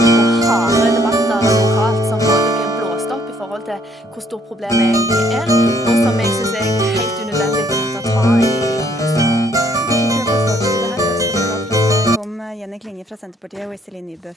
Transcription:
0.00 0.69 A#2 medium
0.00 0.67 A#3 soft
0.00 0.69 D4 soft
0.00 0.72 F4 soft
0.05 0.34 G5 loud
0.41 0.71 F5 medium
0.67 1.43 E2 soft
0.67 1.44 A#3 soft
0.67 1.45 D4 soft
0.72 1.45 G4 soft
0.72 1.12 E5 medium
1.12 1.44 D5 medium
1.41 2.22 A2 medium
1.41 2.19 A3 soft
1.41 2.24 E4 soft
1.47 2.25 G4 soft
1.47 2.29 C#5 medium
2.20 4.61 D3 soft
2.20 4.61 A3 soft
2.20 4.63 D4 soft
2.25 4.64 F4 soft
2.25 4.00 D5 medium
4.70 4.97 A#2 soft
4.70 4.90 G5 medium
4.94 5.10 D#5 medium
5.09 5.35 A2 soft
5.09 5.41 F5 medium
5.47 5.64 A#2 soft
5.47 5.84 D#5 medium
5.67 5.83 C3 soft
5.85 6.01 A#2 soft
5.85 6.22 D5 medium
6.02 6.19 A2 soft
6.22 6.48 G2 soft
6.22 6.40 C5 medium
6.44 6.59 A#4 medium
6.60 6.85 A2 medium
6.60 6.78 A4 medium
6.79 6.95 G4 medium
6.95 7.21 F#3 soft
6.95 7.26 A4 medium
7.32 7.58 D3 soft
7.32 7.51 A#4 medium
7.53 7.69 D5 medium
7.69 7.95 C3 soft
7.69 8.32 C5 medium
8.04 8.22 A2 medium
8.23 8.40 A#2 medium
8.41 8.58 C3 medium
8.41 9.16 A4 medium
8.61 8.78 C3 medium
8.78 8.96 D3 medium
8.99 9.16 D#3 medium
9.15 9.42 A#2 medium
9.15 9.49 G5 medium
9.53 9.79 C3 medium
9.53 9.72 F5 medium
9.74 9.91 D5 medium
9.88 10.14 A#2 medium
9.88 10.08 D#5 medium
10.10 10.27 C5 medium
10.26 10.52 A2 medium
10.26 10.45 D5 medium
10.47 10.64 A#4 medium
10.61 10.87 G2 medium
10.61 10.94 C5 medium
10.97 11.23 F2 medium
10.97 11.17 D5 medium
11.20 11.36 C5 medium
11.34 11.60 G2 medium
11.34 11.70 A#4 medium
11.71 11.96 A2 medium
11.71 11.89 C5 medium
11.90 12.06 D#5 medium
12.05 12.16 A#2 soft
12.05 12.12 D5 medium
12.13 12.16 D#5 medium

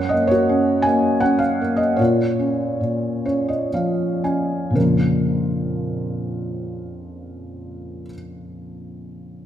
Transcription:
0.00 1.96 F#2 medium
0.00 0.30 A#4 medium
0.00 0.26 C#5 medium
0.00 0.12 F#5 medium
0.09 0.85 A#3 medium
0.09 0.30 D#5 medium
0.27 1.38 F#4 medium
0.27 1.38 A#4 medium
0.27 0.86 C#5 medium
0.49 1.22 C#4 medium
0.82 1.60 A#3 medium
0.82 1.23 G#5 medium
1.20 1.98 C#4 medium
1.20 1.41 F#5 medium
1.39 1.80 F5 medium
1.61 1.99 A#3 medium
1.77 1.99 D#5 medium
1.96 2.79 A#2 medium
1.96 3.69 F4 soft
1.96 3.69 A#4 soft
1.96 3.24 C#5 medium
2.39 3.24 C#4 soft
2.81 4.72 A#2 medium
3.25 4.23 C#4 soft
3.25 3.47 C#5 medium
3.48 3.71 D#5 medium
3.74 4.73 F3 soft
3.74 4.21 F5 medium
4.24 4.75 C#4 soft
4.24 4.72 G#5 medium
4.71 8.01 A#1 soft
4.71 8.04 F2 soft
4.75 8.06 C#3 soft
4.75 8.08 F3 soft
4.75 8.06 A#4 medium
4.79 8.10 A#3 soft
4.79 8.13 F4 medium

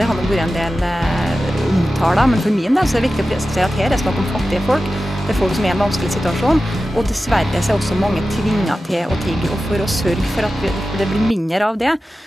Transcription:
0.00 0.20 B0 medium
0.00 0.22 B1 loud
0.00 0.23 F#2 loud
0.00 0.23 B2 loud
0.00 ride loud
0.24 0.46 A1 loud
0.24 0.46 A2 medium
0.24 0.46 E3 loud
0.24 kick loud
0.47 0.76 B0 medium
0.47 0.72 B1 medium
0.47 0.72 F#2 medium
0.47 ride medium
0.79 kick loud
0.79 ride loud
1.01 2.16 C#1 medium
1.01 2.18 C#2 medium
1.01 2.19 G#2 medium
1.01 2.19 C#3 loud
1.01 kick loud
1.26 ride medium
1.57 ride loud
2.05 snare soft
2.05 ride medium
2.20 2.34 A1 medium
2.20 2.34 A2 loud
2.20 2.35 E3 loud
2.20 kick loud
2.35 snare loud
2.35 ride loud
2.83 3.88 D1 medium
2.83 3.90 D2 medium
2.83 3.91 A2 loud
2.83 3.92 D3 loud
2.83 kick loud
2.83 ride medium
3.14 ride loud
3.61 ride medium
3.91 4.36 B0 loud
3.91 4.37 B1 medium
3.91 4.38 F#2 loud
3.91 4.38 B2 loud
3.91 kick loud
3.91 ride loud
4.38 5.29 G1 loud
4.38 5.32 G2 medium
4.38 5.32 D3 loud
4.38 5.32 G3 loud
4.38 kick loud
4.38 ride medium
4.70 ride loud
5.18 ride medium
5.33 6.47 B0 medium
5.33 6.50 B1 loud
5.33 6.50 F#2 loud
5.33 6.50 B2 loud
5.33 kick loud
5.49 snare loud
5.49 ride loud
5.96 ride medium
6.27 ride loud
6.51 6.73 A1 loud
6.51 6.73 A2 loud
6.51 6.74 E3 loud
6.51 kick loud
6.74 7.03 B0 medium
6.74 7.00 B1 medium
6.74 7.00 F#2 medium
6.74 ride medium
7.05 kick loud
7.05 ride loud
7.29 8.43 C#1 medium
7.29 8.46 C#2 medium
7.29 8.47 G#2 loud
7.29 8.47 C#3 loud
7.29 kick loud
7.53 ride medium
7.84 ride loud
8.31 snare soft
8.31 ride medium
8.47 8.61 A1 medium
8.47 8.62 A2 medium
8.47 8.62 E3 loud
8.65 snare medium
8.89 snare medium
9.09 10.16 D1 loud
9.09 10.18 D2 medium
9.09 10.19 A2 medium
9.09 10.19 D3 loud
9.09 mid tom medium
9.26 mid tom medium
9.43 snare medium
9.65 mid tom medium
9.88 floor tom loud
10.07 snare medium
10.20 10.64 B0 loud
10.20 10.66 B1 medium
10.20 10.66 F#2 loud
10.20 10.66 B2 loud
10.20 kick loud
10.20 crash loud
10.67 11.31 G1 loud
10.67 11.31 G2 loud
10.67 11.31 D3 medium
10.67 11.31 G3 loud
10.67 kick loud
10.67 ride medium
10.99 ride loud

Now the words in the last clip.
Det har nå vært en del eh, omtaler. Men for min del så er det viktig å presisere at her er det snakk om fattige folk. Det er folk som er i en vanskelig situasjon. Og dessverre så er også mange tvinga til å tigge. Og for å sørge for at det blir mindre av det,